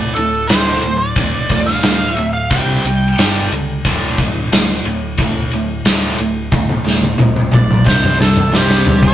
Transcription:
Already playing: D1 D2 A2 D5
0.15 D1 D2 A2 A4, ride
0.47 D1 D2 A2 D3 C5, snare, ride
0.82 D1 D2 A2, ride
0.98 D5
1.16 D1 D2 A2, kick, ride
1.49 D1 D2 A2, kick, ride
1.66 F5, snare
1.83 D1 D2 A2, snare, ride
2.11 E5
2.17 D1 D2 A2, ride
2.33 F5
2.50 C2 C3 G3 C4 G5, kick, ride
2.84 C2 C3 G3, ride
3.18 G1 G2 D3 G3, snare, ride
3.51 C#2 G2 D3, ride
3.85 D1 D2 A2 D3, kick, ride
4.18 D1 D2 A2, kick, ride
4.51 D1 D2 A2, snare, ride
4.85 D1 D2 A2, ride
5.18 D1 D2 A2, kick, ride
5.51 D1 D2 A2, ride
5.85 D1 D2 A2 D3, snare, ride
6.18 D1 D2 A2, ride
6.52 D1 D2 A2, kick, high tom
6.69 high tom
6.84 D1 D2 A2, snare
7.02 high tom
7.18 D1 D2 A2, mid tom
7.36 mid tom
7.52 B1 D2 A2 D5, mid tom
7.71 mid tom
7.85 C2 C3 G3 C4 C5, kick, snare
8.04 mid tom
8.19 C2 C3 G3 A4, snare
8.37 mid tom
8.52 C2 C3 G3 C4 G4, snare
8.58 C5
8.70 snare
8.86 C#2 C3 G3, floor tom
9.02 A4, kick
9.07 D5

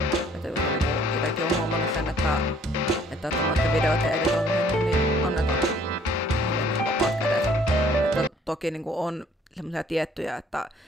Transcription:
Already playing: C5
0.00 A3 E4 G4 C5
0.12 F2, snare, ride
0.56 F2 G3 A3 B3 C4 E4 G4 A4 C5, ride
0.80 A1 A3 E4 G4 C5, kick, ride
1.03 A3 E4 G4 C5
1.26 ride
1.38 A3 E4 G4 C5
1.49 A1 G3 B3 C4 E4 A4, snare, ride
1.72 A3 E4 G4 C5
1.94 A1, ride
2.06 muted overdriven electric guitar stroke
2.18 D2 A3 E4 G4 C5, kick, ride
2.64 D2, ride
2.75 A3 E4 G4 C5
2.87 F2, snare, ride
3.31 F2 G3 A3 B3 C4 E4 G4 C5, snare, ride
3.55 A1 A3 E4 G4 C5 E5, kick, ride
3.78 A3 E4 G4 C5 G5
4.00 E5, ride
4.13 A3 E4 G4 C5
4.24 A1 D5, snare, ride
4.47 A3 E4 G4 C5 D5
4.69 A1, ride
4.74 A4
4.81 muted overdriven electric guitar stroke
4.93 D2 G3 A3 B3 C4 E4 G4 A4 C5, kick, ride
5.36 D2, ride
5.49 A3 E4 G4 C5
5.61 F2, snare, ride
6.06 F2 A3 E4 G4 C5, ride
6.29 A1 A3 E4 G4 C5, kick, ride
6.52 A3 E4 G4 C5
6.75 ride
6.79 G5
6.86 A3 E4 G4 C5
6.99 A1 E5, snare, ride
7.21 A3 E4 G4 C5 D5
7.43 A1 E5, ride
7.55 muted overdriven electric guitar stroke
7.67 D2 G3 A3 B3 C4 E4 G4 A4 C5, kick, ride
7.71 D#5
7.94 D5
8.12 D2, ride
8.16 C5
8.24 C5

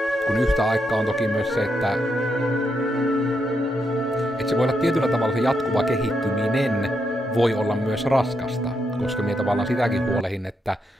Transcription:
Already playing: B2 B3 C#4 E4 A4 C#5 F#5
1.42 E5
1.50 A#4
1.61 B4
2.65 A4
3.82 A4
6.11 C#5
8.61 D4
8.99 B4
9.59 C#5

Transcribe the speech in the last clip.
kun yhtä aikaa on toki myös se, että että se voi olla tietyllä tavalla se jatkuva kehittyminen voi olla myös raskasta, koska minä tavallaan sitäkin huolehin, että